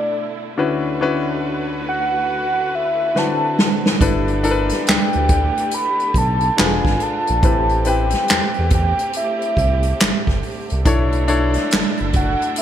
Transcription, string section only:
0, 0, Header, 1, 2, 480
1, 0, Start_track
1, 0, Key_signature, 2, "major"
1, 0, Tempo, 857143
1, 320, Time_signature, 4, 2, 24, 8
1, 7064, End_track
2, 0, Start_track
2, 0, Title_t, "String section"
2, 0, Program_c, 0, 48
2, 0, Note_on_c, 0, 50, 85
2, 0, Note_on_c, 0, 57, 76
2, 0, Note_on_c, 0, 64, 91
2, 298, Note_off_c, 0, 57, 0
2, 303, Note_off_c, 0, 64, 0
2, 304, Note_off_c, 0, 50, 0
2, 318, Note_on_c, 0, 38, 72
2, 318, Note_on_c, 0, 50, 75
2, 319, Note_on_c, 0, 71, 72
2, 320, Note_on_c, 0, 66, 87
2, 1764, Note_on_c, 0, 60, 66
2, 2220, Note_off_c, 0, 38, 0
2, 2221, Note_off_c, 0, 66, 0
2, 2221, Note_off_c, 0, 71, 0
2, 2238, Note_off_c, 0, 60, 0
2, 2248, Note_on_c, 0, 67, 87
2, 2249, Note_on_c, 0, 57, 73
2, 2250, Note_on_c, 0, 59, 72
2, 3670, Note_off_c, 0, 67, 0
2, 3671, Note_off_c, 0, 57, 0
2, 3671, Note_off_c, 0, 59, 0
2, 3679, Note_on_c, 0, 62, 74
2, 3680, Note_on_c, 0, 56, 63
2, 3680, Note_on_c, 0, 65, 84
2, 4155, Note_off_c, 0, 56, 0
2, 4155, Note_off_c, 0, 62, 0
2, 4155, Note_off_c, 0, 65, 0
2, 4163, Note_on_c, 0, 67, 93
2, 4166, Note_on_c, 0, 57, 71
2, 4168, Note_on_c, 0, 60, 72
2, 6057, Note_off_c, 0, 50, 0
2, 6063, Note_off_c, 0, 67, 0
2, 6064, Note_off_c, 0, 57, 0
2, 6065, Note_off_c, 0, 60, 0
2, 6078, Note_on_c, 0, 50, 74
2, 6079, Note_on_c, 0, 64, 85
2, 6082, Note_on_c, 0, 57, 70
2, 6083, Note_on_c, 0, 62, 81
2, 7064, Note_off_c, 0, 50, 0
2, 7064, Note_off_c, 0, 57, 0
2, 7064, Note_off_c, 0, 62, 0
2, 7064, Note_off_c, 0, 64, 0
2, 7064, End_track
0, 0, End_of_file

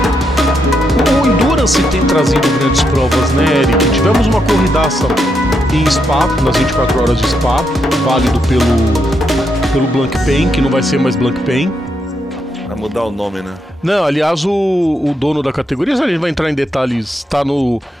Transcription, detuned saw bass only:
0, 0, Header, 1, 2, 480
1, 0, Start_track
1, 0, Key_signature, 5, "minor"
1, 0, Tempo, 342857
1, 53, Time_signature, 4, 2, 24, 8
1, 20128, End_track
2, 0, Start_track
2, 0, Title_t, "Detuned saw bass"
2, 0, Program_c, 0, 39
2, 55, Note_on_c, 0, 37, 95
2, 1017, Note_on_c, 0, 32, 85
2, 1038, Note_off_c, 0, 37, 0
2, 1255, Note_on_c, 0, 37, 94
2, 1276, Note_off_c, 0, 32, 0
2, 1471, Note_off_c, 0, 37, 0
2, 1495, Note_on_c, 0, 32, 79
2, 1955, Note_off_c, 0, 32, 0
2, 1975, Note_on_c, 0, 35, 94
2, 2915, Note_off_c, 0, 35, 0
2, 3776, Note_on_c, 0, 35, 77
2, 3881, Note_off_c, 0, 35, 0
2, 3894, Note_on_c, 0, 39, 100
2, 4835, Note_off_c, 0, 39, 0
2, 5217, Note_on_c, 0, 39, 97
2, 5335, Note_on_c, 0, 34, 77
2, 5356, Note_off_c, 0, 39, 0
2, 5573, Note_on_c, 0, 43, 93
2, 5594, Note_off_c, 0, 34, 0
2, 5790, Note_off_c, 0, 43, 0
2, 5813, Note_on_c, 0, 32, 96
2, 6754, Note_off_c, 0, 32, 0
2, 7616, Note_on_c, 0, 32, 81
2, 7722, Note_off_c, 0, 32, 0
2, 7733, Note_on_c, 0, 37, 96
2, 8694, Note_on_c, 0, 32, 84
2, 8715, Note_off_c, 0, 37, 0
2, 8934, Note_on_c, 0, 37, 90
2, 8955, Note_off_c, 0, 32, 0
2, 9150, Note_off_c, 0, 37, 0
2, 9174, Note_on_c, 0, 32, 79
2, 9634, Note_off_c, 0, 32, 0
2, 9654, Note_on_c, 0, 35, 94
2, 10595, Note_off_c, 0, 35, 0
2, 11457, Note_on_c, 0, 35, 78
2, 11562, Note_off_c, 0, 35, 0
2, 11574, Note_on_c, 0, 39, 95
2, 12535, Note_on_c, 0, 34, 83
2, 12556, Note_off_c, 0, 39, 0
2, 12775, Note_on_c, 0, 39, 90
2, 12796, Note_off_c, 0, 34, 0
2, 12991, Note_off_c, 0, 39, 0
2, 13012, Note_on_c, 0, 34, 76
2, 13474, Note_off_c, 0, 34, 0
2, 13494, Note_on_c, 0, 32, 91
2, 13629, Note_off_c, 0, 32, 0
2, 14214, Note_on_c, 0, 32, 96
2, 14883, Note_off_c, 0, 32, 0
2, 20128, End_track
0, 0, End_of_file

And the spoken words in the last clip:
O, o Endurance tem trazido grandes provas, né, Eric? Tivemos uma corridaça em Spa, nas 24 horas de Spa, válido pelo, pelo Blank Pain, que não vai ser mais Blank Pain. Vai mudar o nome, né? Não, aliás, o, o dono da categoria, a gente vai entrar em detalhes, tá, no,